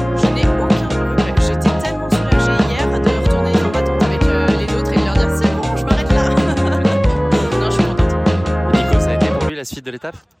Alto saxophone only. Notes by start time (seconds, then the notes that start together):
Already playing: F4
0.23 D#4
3.08 C5
3.27 A#4
3.65 G#4
3.75 C5
4.02 A#4
6.86 C#5
7.06 B4
7.43 A#4
7.52 G4
7.80 F4
8.74 F5
8.93 D#5
9.31 C#5
9.40 A#4